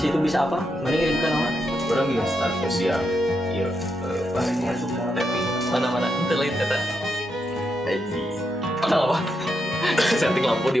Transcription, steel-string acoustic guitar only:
X:1
M:4/4
L:1/8
Q:"Swing 16ths" 1/4=112
K:D#m
V:1 name="Steel-string acoustic guitar"
D, C F, A, D, C F, A, | F,, C F, A, F,, C F, A, | B,, C F, =D B,, C F, D | G,, D G, B, G,, D G, B, |
D, C F, A, D, C F, A, |]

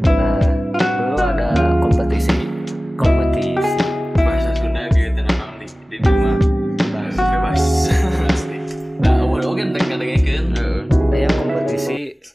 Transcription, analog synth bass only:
X:1
M:4/4
L:1/16
Q:"Swing 16ths" 1/4=80
K:D#phr
V:1 name="Analog synth bass" clef=bass
=A,,,2 z4 =G,,,2 D,,2 C,,3 z3 | C,,2 z4 A,,,4 B,,,3 z3 | =A,,,2 z4 =G,,,2 D,,2 C,,3 z3 | C,,2 z4 A,,,4 B,,,3 z3 |]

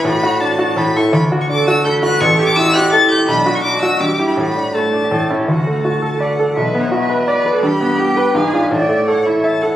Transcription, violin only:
X:1
M:3/4
L:1/16
Q:1/4=166
K:D
V:1 name="Violin"
b4 a4 b2 c'2 | b3 c' d'2 e'2 g'2 f'2 | c'3 d' e'2 f'2 a'2 g'2 | b3 c' d'2 e'2 d'3 b |
b4 a6 z2 | f4 a4 f4 | e8 d4 | b4 g4 ^e4 |
e4 f2 e2 a2 f2 |]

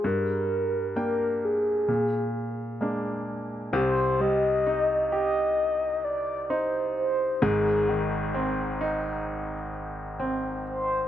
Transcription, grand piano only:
X:1
M:4/4
L:1/8
Q:1/4=65
K:Cm
V:1 name="Grand piano"
G,,2 [B,Dg]2 B,,2 [A,B,D]2 | [C,,C,] G, E G3 E2 | [A,,,A,,] E, C E3 C2 |]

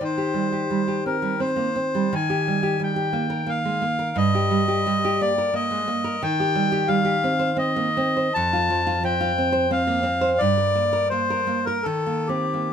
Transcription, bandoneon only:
X:1
M:3/4
L:1/16
Q:1/4=88
K:Eb
V:1 name="Bandoneon"
c6 B2 c4 | a4 g4 f4 | e6 d2 e4 | [K:Cdor] g4 f4 e4 |
a4 g4 f4 | d4 c3 B A2 G2 |]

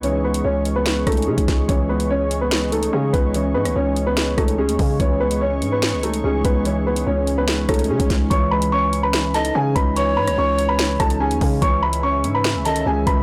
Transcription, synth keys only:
X:1
M:4/4
L:1/8
Q:1/4=145
K:C#m
V:1 name="Synth keys" clef=bass
[E,G,CD] G, C3 D C G, | E, G, C3 D C G, | E, G, C3 D C G, | E, G, C3 D C G, |
E, G, C3 D C G, | E, G, C3 D C G, | E, G, C3 D C G, | E, G, C3 D, C G, |]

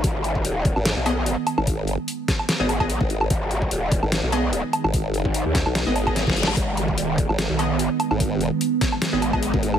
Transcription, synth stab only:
X:1
M:4/4
L:1/16
Q:"Swing 16ths" 1/4=147
K:G#m
V:1 name="Synth stab"
z8 z2 [B,Gd] z4 z | z8 z [B,Gd] z [B,Gd] z4 | z8 z2 [B,Gd] z4 z | z8 z [B,Gd] z [B,Gd] z4 |
z8 z2 [B,Gd] z4 z | z8 z [B,Gd] z [B,Gd] z4 |]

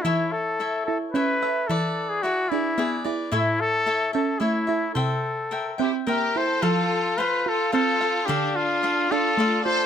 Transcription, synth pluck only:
X:1
M:3/4
L:1/8
Q:1/4=110
K:A
V:1 name="Synth pluck"
E, z2 E C e | E, z2 D B, E | A,, z2 C A, E | =C, z2 =C _B, E |
[K:Flyd] F, z2 F C f | D, z2 D A, F |]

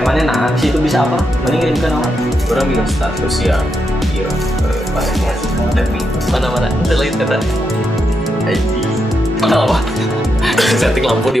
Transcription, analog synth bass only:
X:1
M:4/4
L:1/16
Q:1/4=106
K:A
V:1 name="Analog synth bass" clef=bass
B,,, z B,, B,, B,,, z B,, B,, B,,,2 B,, B,, B,,, z B,, B,, | D,, z D,,, D,,, D,, z D,,, D,,, D,,2 D,,, D,,, D,, z D,,, D,,, | D,, z D,,, D,,, D,, z D,,, D,,, D,,2 D,,, D,,, D,, z D,,, D,,, | A,,, z A,, A,, A,,, z A,, A,, A,,,2 A,, A,, A,,, z A,, A,, |
A,,, z A,, A,, A,,, z A,, A,, A,,,2 A,, A,, A,,, z A,, A,, |]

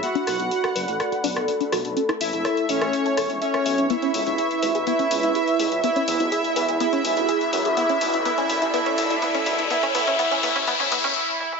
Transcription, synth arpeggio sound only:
X:1
M:4/4
L:1/16
Q:1/4=124
K:Bdor
V:1 name="Synth arpeggio sound"
B, D z F A z B A z F D z B, D F z | C E z A c z e c z A A z e e e C | B, C z E G z B G B, C z E G z B G | B, C z E G z B G B, C z E G z B G |
B, C z E B, C z E B, C z E B, C z E | B, C B, C B, C B, C B, C B, C z4 |]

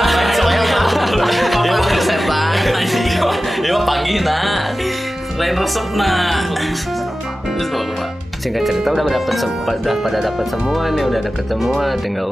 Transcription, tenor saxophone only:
X:1
M:4/4
L:1/8
Q:"Swing" 1/4=159
K:Gdor
V:1 name="Tenor saxophone" clef=bass
B,4 G,2 F, F,- | F, G,2 G,3 z2 | [K:Fdor] z8 | z8 |
z8 | z4 z A,2 z | C B,2 z A, F,2 G,- | G,3 z2 G,3 |]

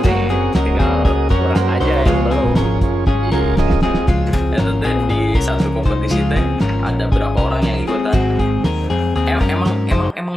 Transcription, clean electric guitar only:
X:1
M:4/4
L:1/8
Q:1/4=118
K:Db
V:1 name="Clean electric guitar"
[B,G] [CA] [DB] [CA] [DA] [DB]2 [Ec] | [A,F] [CA] [DB]2 [DA] [DB]2 [CA] | [A,F] [CA] [DB] [CA] [DA] [DB]2 [Ec] | [A,F] [CA] [DB]2 [DA] [DB]2 [CA] |
[CG] [CA] [EB] [CA] [CA] [DB]2 [Ec] |]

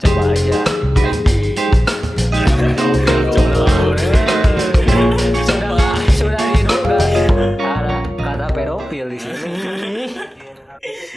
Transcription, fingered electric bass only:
X:1
M:4/4
L:1/16
Q:"Swing 16ths" 1/4=100
K:Fm
V:1 name="Fingered electric bass" clef=bass
F,,,4 z C,,2 z G,,,2 z B,,, z2 B,,,2 | C,,2 z C,,3 B,,,2 F,,,4 z4 | B,,,6- B,,, z D,,2 z A,,, z2 F,,,2 | G,,,2 z B,,,3 B,,,2 C,,4 z2 G,,,2 |]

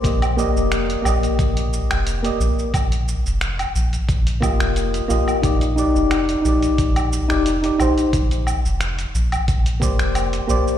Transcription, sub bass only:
X:1
M:4/4
L:1/16
Q:"Swing 16ths" 1/4=89
K:Fmix
V:1 name="Sub bass" clef=bass
B,,,2 z F,,,2 z B,,, z B,,,2 z F,,,2 z B,,, z | B,,,2 z F,,,2 z B,,, z B,,,2 z F,,,2 z B,,, z | B,,,2 z F,,,2 z B,,, z B,,,2 z F,,,2 z B,,, z | B,,,2 z F,,,2 z B,,, z B,,,2 z F,,,2 z B,,, z |]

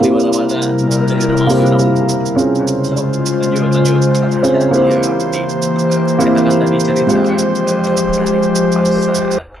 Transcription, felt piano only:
X:1
M:4/4
L:1/8
Q:"Swing 16ths" 1/4=102
K:none
V:1 name="Felt piano"
[_B,CEGc]4- [B,CEGc] [B,CEGc]3 | [C_DF_Ac]6- [CDFAc] [CDFAc] | [_B,CEGc]4- [B,CEGc] [B,CEGc]3 | [_A,CFGc]6- [A,CFGc] z |]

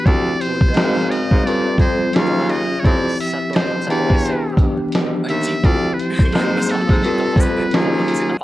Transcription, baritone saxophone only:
X:1
M:4/4
L:1/16
Q:"Swing 16ths" 1/4=86
K:Ephr
V:1 name="Baritone saxophone" clef=bass
D,,2 z2 ^G,,3 G,, =G,,2 F,,2 _E,,4 | F,,2 z4 E,,4 z4 _E,,2 | D,,2 z2 ^G,,3 G,, =G,,2 F,,2 _E,,4 |]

